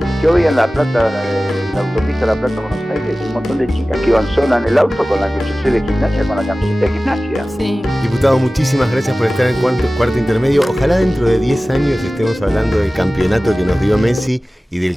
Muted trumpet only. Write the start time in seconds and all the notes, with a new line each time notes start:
0.02 A4
0.26 G4
0.77 A4
1.02 A#4
1.51 G4
1.76 F4
1.99 D4
2.48 F#4
3.94 A#4
4.18 G4
4.66 A4
4.90 A#4
5.40 G4
5.63 F4
5.83 F4
5.88 D#4
6.38 G#4
7.85 A#4
8.11 G4
8.60 A4
9.09 A#4
9.82 A4
10.06 F#4
10.54 F#4
11.75 F4
12.26 C5
12.49 A#4
12.98 A#4
13.23 A#4
13.48 G4